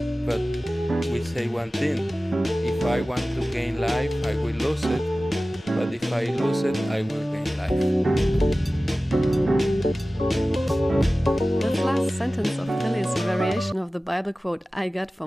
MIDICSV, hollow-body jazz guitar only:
0, 0, Header, 1, 2, 480
1, 0, Start_track
1, 0, Tempo, 357143
1, 1855, Time_signature, 4, 2, 24, 8
1, 18444, End_track
2, 0, Start_track
2, 0, Title_t, "Hollow-body jazz guitar"
2, 0, Program_c, 0, 26
2, 1193, Note_on_c, 0, 52, 60
2, 1203, Note_on_c, 0, 59, 65
2, 1207, Note_on_c, 0, 62, 63
2, 1210, Note_on_c, 0, 68, 61
2, 1352, Note_off_c, 0, 52, 0
2, 1356, Note_off_c, 0, 59, 0
2, 1358, Note_off_c, 0, 62, 0
2, 1360, Note_off_c, 0, 68, 0
2, 3113, Note_on_c, 0, 55, 52
2, 3121, Note_on_c, 0, 61, 67
2, 3132, Note_on_c, 0, 64, 61
2, 3273, Note_off_c, 0, 55, 0
2, 3277, Note_off_c, 0, 61, 0
2, 3282, Note_off_c, 0, 64, 0
2, 3776, Note_on_c, 0, 55, 54
2, 3785, Note_on_c, 0, 61, 63
2, 3785, Note_on_c, 0, 64, 60
2, 4056, Note_off_c, 0, 55, 0
2, 4061, Note_off_c, 0, 61, 0
2, 4061, Note_off_c, 0, 64, 0
2, 6485, Note_on_c, 0, 50, 59
2, 6487, Note_on_c, 0, 57, 65
2, 6492, Note_on_c, 0, 60, 67
2, 6502, Note_on_c, 0, 66, 74
2, 6640, Note_off_c, 0, 50, 0
2, 6642, Note_off_c, 0, 57, 0
2, 6644, Note_off_c, 0, 60, 0
2, 6649, Note_off_c, 0, 66, 0
2, 7621, Note_on_c, 0, 55, 57
2, 7630, Note_on_c, 0, 61, 58
2, 7640, Note_on_c, 0, 64, 67
2, 7900, Note_off_c, 0, 55, 0
2, 7905, Note_off_c, 0, 61, 0
2, 7909, Note_off_c, 0, 64, 0
2, 8592, Note_on_c, 0, 55, 54
2, 8602, Note_on_c, 0, 61, 57
2, 8609, Note_on_c, 0, 64, 55
2, 9314, Note_off_c, 0, 55, 0
2, 9319, Note_off_c, 0, 61, 0
2, 9323, Note_off_c, 0, 64, 0
2, 10810, Note_on_c, 0, 50, 66
2, 10816, Note_on_c, 0, 60, 74
2, 10817, Note_on_c, 0, 57, 66
2, 10820, Note_on_c, 0, 66, 72
2, 10962, Note_off_c, 0, 50, 0
2, 10965, Note_off_c, 0, 60, 0
2, 10966, Note_off_c, 0, 57, 0
2, 10967, Note_off_c, 0, 66, 0
2, 12245, Note_on_c, 0, 50, 65
2, 12245, Note_on_c, 0, 57, 69
2, 12253, Note_on_c, 0, 60, 67
2, 12264, Note_on_c, 0, 66, 69
2, 12695, Note_off_c, 0, 50, 0
2, 12695, Note_off_c, 0, 57, 0
2, 12699, Note_off_c, 0, 60, 0
2, 12704, Note_off_c, 0, 66, 0
2, 12718, Note_on_c, 0, 50, 67
2, 12723, Note_on_c, 0, 57, 74
2, 12734, Note_on_c, 0, 60, 82
2, 12735, Note_on_c, 0, 66, 74
2, 12875, Note_off_c, 0, 50, 0
2, 12877, Note_off_c, 0, 57, 0
2, 12883, Note_off_c, 0, 60, 0
2, 12884, Note_off_c, 0, 66, 0
2, 14641, Note_on_c, 0, 55, 66
2, 14653, Note_on_c, 0, 61, 77
2, 14653, Note_on_c, 0, 64, 80
2, 14795, Note_off_c, 0, 55, 0
2, 14801, Note_off_c, 0, 61, 0
2, 14801, Note_off_c, 0, 64, 0
2, 17035, Note_on_c, 0, 57, 49
2, 17048, Note_on_c, 0, 62, 66
2, 17056, Note_on_c, 0, 66, 67
2, 17653, Note_off_c, 0, 57, 0
2, 17660, Note_off_c, 0, 62, 0
2, 17664, Note_off_c, 0, 66, 0
2, 18000, Note_on_c, 0, 57, 69
2, 18008, Note_on_c, 0, 62, 76
2, 18013, Note_on_c, 0, 66, 74
2, 18153, Note_off_c, 0, 57, 0
2, 18156, Note_off_c, 0, 62, 0
2, 18159, Note_off_c, 0, 66, 0
2, 18444, End_track
0, 0, End_of_file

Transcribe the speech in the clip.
But we say one thing if I want to gain life, I will lose it, but if I lose it, I will gain life. This last sentence of Fili is a variation of the Bible quote I got for